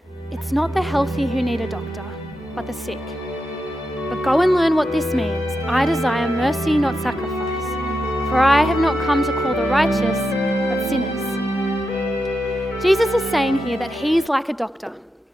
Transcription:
<<
  \new Staff \with { instrumentName = "Violin section" } { \time 3/4 \key e \minor \tempo 4 = 76 b'2. | d''2~ d''8. r16 | g''4 e''2 | fis''4 fis''2 |
g''2. | e''4 g''8 fis''8 e''8 d''8 | }
  \new Staff \with { instrumentName = "Clarinet" } { \time 3/4 \key e \minor r2. | r2 fis'4 | b'4 a'4 g'4 | fis'2 a'4 |
d''4 c''8 r8 g'4 | b'4 a'4 g'4 | }
  \new Staff \with { instrumentName = "Viola section" } { \time 3/4 \key e \minor << { g'2. | fis'2~ fis'8. r16 | e'8 g''4. d'8 e'8 | fis'4 a'4 d'4 |
e'4 e'4 g'4 | g'2~ g'8. r16 | } \\ { g2. | a2~ a8. r16 | g4 b8 fis8 g4 | a8 b8 a4 fis4 |
g8 a8 g8 a8 b8 c'8 | g2~ g8. r16 | } >> }
  \new Staff \with { instrumentName = "Cello section" } { \clef bass \time 3/4 \key e \minor e,2. | d,2~ d,8. r16 | e,2. | d,2. |
c,2. | c,2 d,8. r16 | }
>>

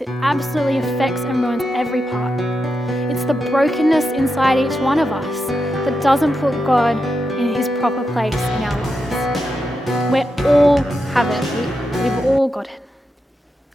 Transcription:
<<
  \new Staff \with { instrumentName = "Steel-string acoustic guitar" } { \clef bass \time 4/4 \key b \minor \tempo 4 = 116 b,8 fis8 d'8 b8 fis8 b8 fis'8 b8 | b,8 fis8 d'8 b8 fis8 b8 fis'8 b8 | g,8 g8 d'8 b8 g8 b8 g'8 b8 | g,8 g8 d'8 b8 g8 b8 g'8 b,8 |
<b, fis b>8 <b, fis>8 <b, fis>8 <b, fis b>8 <b, fis>8 <b, fis>8 <b, fis b>8 <b, fis>8 | <b, fis b>8 <b, fis>8 <b, fis>8 <b, fis b>8 <b, fis>8 <b, fis>8 <b, fis b>8 <b, fis>8 | }
  \new Staff \with { instrumentName = "Picked electric bass" } { \clef bass \time 4/4 \key b \minor r1 | r1 | g,,2 r8 g,,8 g,,4 | g,,2 r2 |
b,,8. b,,2 r4 r16 | b,,8. fis,4.~ fis,16 b,,4. | }
  \new DrumStaff \with { instrumentName = "Drums" } \drummode { \time 4/4 r4 r4 r4 r4 | r4 r4 r4 r4 | r4 r4 r4 r4 | r4 r4 r4 r4 |
<cymc bd>8. bd16 hho4 <hho sn>4 hho4 | <hho bd>8. bd16 hho8. sn16 <hho sn>4 hho4 | }
>>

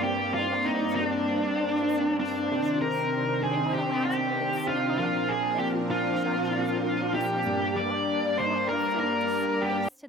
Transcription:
<<
  \new Staff \with { instrumentName = "Lead electric guitar" } { \time 4/4 \key g \minor \tempo 4 = 97 g'8 f'8 ees'8 d'2 d'8~ | d'8 bes'4 aes'8 g'8 g'4 f'8 | f'8 aes'8 g'8 f'2 g'8~ | g'8 d''4 c''8 bes'8 bes'4 g'8 | }
  \new Staff \with { instrumentName = "Supersaw synth" } { \time 4/4 \key g \minor <g, bes c' d''>1 | <c ees c' d' c''>1 | <bes, f c' bes'>1 | <g, g bes d''>1 | }
>>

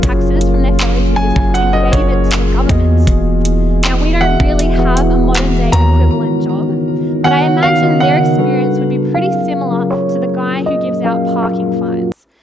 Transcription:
<<
  \new Staff \with { instrumentName = "Grand piano" } { \time 4/4 \key fis \major \tempo 4 = 79 r4. gis''8 fis''16 dis''16 cis''4 r8 | r4. fis''8 r4. ais''8 | r4. fis''8 eis''8 fis''4 r8 | eis''4 cis''4 dis''8 eis''4 r8 | }
  \new Staff \with { instrumentName = "Tine electric piano" } { \time 4/4 \key fis \major <fis cis' eis' gis' cis''>4~ <fis cis' eis' gis' cis''>16 r16 <fis cis' eis' gis' cis''>8. <fis cis' eis' gis' ais'>4~ <fis cis' eis' gis' ais'>16 <e b fis' gis' dis''>8~ | <e b fis' gis' dis''>4~ <e b fis' gis' dis''>16 r16 <e b fis' gis' e''>8. <e b fis' gis' fis''>4~ <e b fis' gis' fis''>16 <dis b fis' ais' cis''>8~ | <dis b fis' ais' cis''>4~ <dis b fis' ais' cis''>16 r16 <dis b fis' ais' cis''>8. <dis b fis' ais' dis''>8. <g d' fis' a' b'>4 | <fis cis' eis' gis' ais'>8. <fis cis' eis' gis' ais'>4. r16 <fis cis' eis' gis' ais'>4~ <fis cis' eis' gis' ais'>16 r16 | }
  \new Staff \with { instrumentName = "Ambient pad" } { \time 4/4 \key fis \major <ais eis' gis'>2.~ <ais eis' gis'>8 <e gis e'>8~ | <e gis e'>2.~ <e gis e'>8 <cis dis' ais'>8~ | <cis dis' ais'>2. r4 | <fis ais eis'>1 | }
  \new Staff \with { instrumentName = "808-style bass" } { \clef bass \time 4/4 \key fis \major fis,,4.~ fis,,16 fis,,8. fis,,4 e,8 | e,,4.~ e,,16 e,,4.~ e,,16 dis,8 | r1 | r1 | }
  \new DrumStaff \with { instrumentName = "Drums" } \drummode { \time 4/4 <hh bd>8 hh8 <hc hh>8. bd16 hh8 <hh bd>8 <hc hh>8 <hh bd>8 | <hh bd>8 hh8 <hc hh>8. bd16 hh8 hh8 <hc hh>8 hh8 | r4 r4 r4 r4 | hh8 hh8 <hc hh>4 hh8 hh8 <hc hh>8 hh8 | }
>>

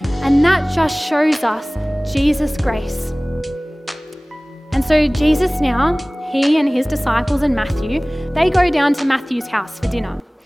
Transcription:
<<
  \new Staff \with { instrumentName = "Soft synth lead" } { \time 6/8 \key fis \dorian \tempo 4. = 47 fis''4. dis''4 cis''8 | b'2~ b'8 r8 | fis''4. dis''4 cis''8 | b'2~ b'8 r8 | }
  \new Staff \with { instrumentName = "FM electric piano" } { \time 6/8 \key fis \dorian << { r2. | r2 b''8 fis''8 | r2. | r2 fis''8 e''8 | } \\ { <fis cis' e' gis' a' b'>2. | <e e' fis' gis' cis''>2. | <fis cis' e' gis' a' b'>2. | <e e' fis' gis' cis''>2. | } >> }
  \new Staff \with { instrumentName = "Analog synth bass" } { \clef bass \time 6/8 \key fis \dorian fis,,4 gis,,8 r8 gis,,8 dis,,8 | e,,4 f,,8 r4 f,,8 | fis,,4 gis,,8 r8 gis,,8 dis,,8 | e,,4 f,,8 r4 f,,8 | }
  \new DrumStaff \with { instrumentName = "Drums" } \drummode { \time 6/8 <cymc hh bd>4 hh8 <hc hh>4 <hh bd>8 | <hh bd>4 hh8 <hc hh>4 <hh bd>8 | <hh bd>4 hh8 <hc hh>4 <hh bd>8 | <hh bd>4 <hh bd>8 <hc hh>4 <hh bd>8 | }
>>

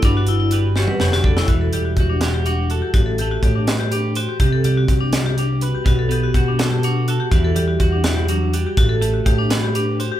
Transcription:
<<
  \new Staff \with { instrumentName = "Clean electric guitar" } { \time 6/8 \key e \minor \tempo 4. = 82 << { <g d' fis' b'>4 b'8 fis'8 b'8 d'8 | r4 fis'8 g'8 fis'8 a'8 | r4 g'8 b'8 g'8 c''8 | r4 g'8 d''8 g'8 b'8 |
r4 fis'8 a'8 fis'8 a'8 | r4 fis'2 | r4 g'8 b'8 g'8 c''8 | } \\ { g,4 g4 d4 | e8 g2~ g8 | a,8 a2~ a8 | c8 g2~ g8 |
b,8 b2~ b8 | e8 g4 e8 fis8 g8 | a,8 a2~ a8 | } >> }
  \new Staff \with { instrumentName = "Vibraphone" } { \time 6/8 \key e \minor d'16 fis'16 e'16 e'16 fis'8 g'16 b'16 g'16 fis'16 a'16 e'16 | fis'16 a'16 g'16 fis'16 g'16 d'16 fis'16 g'16 d'8 fis'16 g'16 | fis'16 a'16 g'16 fis'16 g'16 d'16 fis'16 g'16 d'8 fis'16 g'16 | g'16 a'16 g'16 fis'16 g'16 d'16 fis'16 g'16 d'8 fis'16 g'16 |
fis'16 a'16 g'16 fis'16 g'16 d'16 fis'16 g'16 d'8 fis'16 g'16 | fis'16 a'16 g'16 fis'16 g'16 d'16 fis'16 g'16 d'8 fis'16 g'16 | fis'16 a'16 g'16 fis'16 g'16 d'16 fis'16 g'16 d'8 fis'16 g'16 | }
  \new Staff \with { instrumentName = "Picked electric bass" } { \clef bass \time 6/8 \key e \minor g,,2 f,,4 | e,,8 e,,8 e,,2 | a,,4 a,2 | c,8 c,8 c,2 |
b,,4 b,2 | e,8 e,8 e,2 | a,,4 a,2 | }
  \new DrumStaff \with { instrumentName = "Drums" } \drummode { \time 6/8 <hh bd>8 hh8 hh8 sn16 tommh16 sn16 sn16 bd16 sn16 | <hh bd>8 hh8 <hh bd>8 <hh sn>8 hh8 hh8 | <hh bd>8 hh8 <hh bd>8 <hh sn>8 hh8 hh8 | <hh bd>8 hh8 <hh bd>8 <hh sn>8 hh8 hh8 |
<hh bd>8 hh8 <hh bd>8 <hh sn>8 hh8 hh8 | <hh bd>8 hh8 <hh bd>8 <hh sn>8 hh8 hh8 | <hh bd>8 hh8 <hh bd>8 <hh sn>8 hh8 hh8 | }
>>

